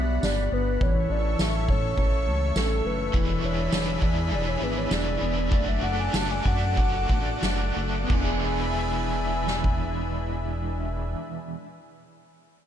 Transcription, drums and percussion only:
0.23 snare, ride, tambourine
0.81 kick, ride
1.39 snare, ride, tambourine
1.69 kick
1.97 kick, ride
2.56 snare, ride, tambourine
3.14 kick, ride
3.73 snare, tambourine
4.02 kick
4.31 ride
4.91 snare, tambourine
5.52 kick, ride
6.14 snare, tambourine
6.46 kick
6.77 kick, ride
7.09 kick
7.43 snare, tambourine
8.10 kick, crash
9.47 snare
9.64 kick

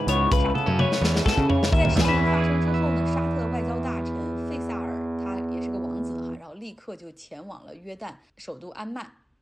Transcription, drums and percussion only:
0.08 closed hi-hat
0.32 kick, closed hi-hat
0.55 high tom
0.67 high tom
0.79 high tom
0.92 snare
1.04 snare
1.16 snare
1.26 kick, snare
1.38 kick
1.50 mid tom
1.63 snare
1.73 kick
1.85 floor tom
1.97 snare, floor tom, crash

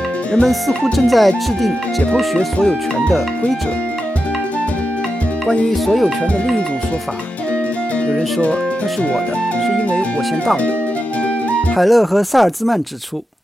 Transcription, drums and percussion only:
0.05 bodhran
0.39 bodhran
0.49 bodhran
0.76 bodhran
0.93 bodhran
1.12 bodhran
1.46 bodhran
1.56 bodhran
1.83 bodhran
1.99 bodhran
2.19 bodhran
2.36 bodhran
2.53 bodhran
2.64 bodhran
2.91 bodhran
3.07 bodhran
3.28 bodhran
3.61 bodhran
3.72 bodhran
3.98 bodhran
4.16 bodhran
4.35 bodhran
4.68 bodhran
4.78 bodhran
5.04 bodhran
5.21 bodhran
5.42 bodhran
5.75 bodhran
5.85 bodhran
6.12 bodhran
6.28 bodhran
6.49 bodhran
6.66 bodhran
6.83 bodhran
6.93 bodhran
7.19 bodhran
11.63 bodhran

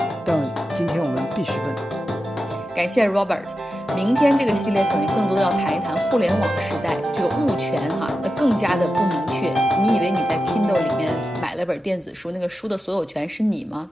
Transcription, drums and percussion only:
0.10 pandeiro
0.28 pandeiro
0.44 pandeiro
0.56 pandeiro
0.70 pandeiro
0.88 pandeiro
1.04 pandeiro
1.17 pandeiro
1.31 pandeiro
1.48 pandeiro
1.64 pandeiro
1.77 pandeiro
1.91 pandeiro
2.08 pandeiro
2.24 pandeiro
2.37 pandeiro
2.51 pandeiro
3.89 pandeiro
4.05 pandeiro
4.17 pandeiro
4.31 pandeiro
4.48 pandeiro
4.64 pandeiro
4.76 pandeiro
4.90 pandeiro
5.08 pandeiro
5.24 pandeiro
5.37 pandeiro
5.51 pandeiro
5.68 pandeiro
5.84 pandeiro
5.97 pandeiro
6.11 pandeiro
6.29 pandeiro
6.44 pandeiro
6.57 pandeiro
6.71 pandeiro
6.88 pandeiro
7.04 pandeiro
7.17 pandeiro
7.31 pandeiro
7.48 pandeiro
7.64 pandeiro
7.77 pandeiro
7.90 pandeiro
8.08 pandeiro
8.24 pandeiro
8.37 pandeiro
8.51 pandeiro
8.68 pandeiro
8.85 pandeiro
8.97 pandeiro
9.11 pandeiro
9.28 pandeiro
9.44 pandeiro
9.56 pandeiro
9.70 pandeiro
9.88 pandeiro
10.04 pandeiro
10.16 pandeiro
10.30 pandeiro
10.47 pandeiro
10.63 pandeiro
10.76 pandeiro
10.89 pandeiro
11.07 pandeiro
11.23 pandeiro
11.35 pandeiro

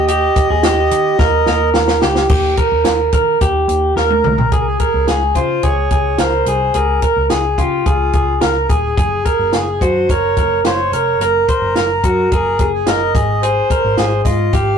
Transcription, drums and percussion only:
0.08 closed hi-hat
0.36 kick, closed hi-hat
0.63 snare, closed hi-hat
0.91 closed hi-hat
1.18 kick, snare
1.46 snare
1.74 snare
1.88 snare
2.02 snare
2.15 snare
2.29 kick, crash
2.57 kick, closed hi-hat
2.85 snare, closed hi-hat
3.12 kick, closed hi-hat
3.41 kick, closed hi-hat
3.69 closed hi-hat
3.96 snare
4.10 high tom
4.24 mid tom
4.38 floor tom
4.52 kick, closed hi-hat
4.79 kick, closed hi-hat
5.08 snare, closed hi-hat
5.35 kick, closed hi-hat
5.63 kick, closed hi-hat
5.91 kick, closed hi-hat
6.18 snare, closed hi-hat
6.46 closed hi-hat
6.74 closed hi-hat
7.02 kick, closed hi-hat
7.30 snare, closed hi-hat
7.58 kick, closed hi-hat
7.86 kick, closed hi-hat
8.13 kick, closed hi-hat
8.41 snare, closed hi-hat
8.69 kick, closed hi-hat
8.98 kick, closed hi-hat
9.25 kick, closed hi-hat
9.53 snare, closed hi-hat
9.81 kick, closed hi-hat
10.09 kick, closed hi-hat
10.37 kick, closed hi-hat
10.65 snare, closed hi-hat
10.93 closed hi-hat
11.21 closed hi-hat
11.49 kick, closed hi-hat
11.76 snare, closed hi-hat
12.04 kick, closed hi-hat
12.32 kick, closed hi-hat
12.59 kick, closed hi-hat
12.87 snare, closed hi-hat
13.15 kick, closed hi-hat
13.43 closed hi-hat
13.70 kick, closed hi-hat
13.97 snare, closed hi-hat
14.25 kick, closed hi-hat
14.53 kick, closed hi-hat

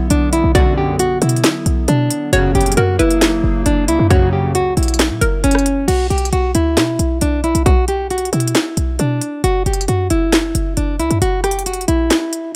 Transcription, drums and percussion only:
0.10 closed hi-hat
0.33 closed hi-hat
0.55 kick, closed hi-hat
0.99 closed hi-hat
1.22 closed hi-hat
1.29 closed hi-hat
1.36 closed hi-hat
1.44 snare, clap, closed hi-hat
1.66 closed hi-hat
1.88 closed hi-hat
2.10 closed hi-hat
2.33 closed hi-hat
2.55 closed hi-hat
2.61 closed hi-hat
2.66 closed hi-hat
2.72 closed hi-hat
2.77 closed hi-hat
2.99 closed hi-hat
3.11 closed hi-hat
3.22 snare, clap, closed hi-hat
3.66 closed hi-hat
3.88 closed hi-hat
4.11 kick, closed hi-hat
4.55 closed hi-hat
4.77 closed hi-hat, open hi-hat
4.83 closed hi-hat
4.88 closed hi-hat
4.94 closed hi-hat
4.99 snare, clap, closed hi-hat
5.21 closed hi-hat
5.44 closed hi-hat
5.51 cross-stick, closed hi-hat
5.59 closed hi-hat
5.66 closed hi-hat
5.88 closed hi-hat, crash
6.10 closed hi-hat
6.18 closed hi-hat
6.25 closed hi-hat
6.33 closed hi-hat
6.55 closed hi-hat
6.77 snare, clap, closed hi-hat
6.99 closed hi-hat
7.21 closed hi-hat
7.44 closed hi-hat
7.55 closed hi-hat
7.66 kick, closed hi-hat
7.88 closed hi-hat
8.10 closed hi-hat
8.18 closed hi-hat
8.25 closed hi-hat
8.33 closed hi-hat
8.40 closed hi-hat
8.48 closed hi-hat
8.55 snare, clap, closed hi-hat
8.77 closed hi-hat
8.99 closed hi-hat
9.21 closed hi-hat
9.44 closed hi-hat
9.66 closed hi-hat
9.73 closed hi-hat
9.81 closed hi-hat
9.88 closed hi-hat
10.10 closed hi-hat
10.33 snare, clap, closed hi-hat
10.55 closed hi-hat
10.77 closed hi-hat
10.99 closed hi-hat
11.11 closed hi-hat
11.22 closed hi-hat
11.44 cross-stick, closed hi-hat
11.51 closed hi-hat
11.59 closed hi-hat
11.66 closed hi-hat
11.74 closed hi-hat
11.81 closed hi-hat
11.88 closed hi-hat
12.11 snare, clap, closed hi-hat
12.33 closed hi-hat

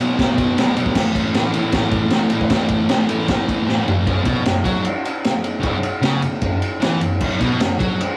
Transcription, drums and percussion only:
0.19 kick, snare, ride
0.38 kick, ride
0.58 snare, ride
0.77 ride
0.86 kick
0.95 kick, snare, crash
1.15 kick, ride
1.34 snare, ride
1.54 ride
1.72 kick, snare, ride
1.91 kick, ride
2.10 snare, ride
2.30 ride
2.41 kick
2.50 kick, snare, ride
2.69 kick, ride
2.89 snare, ride
3.09 ride
3.28 kick, snare, ride
3.49 kick, ride
3.69 snare
3.88 floor tom
4.07 kick, ride
4.25 kick, ride
4.45 snare, ride
4.65 kick, ride
4.85 ride
5.05 ride
5.24 snare, ride
5.44 ride
5.63 kick, ride
5.83 ride
6.03 snare, ride
6.22 ride
6.42 kick, ride
6.62 ride
6.82 snare, ride
7.01 ride
7.20 kick, crash
7.41 kick, ride
7.60 snare, ride
7.80 kick, ride
8.01 ride

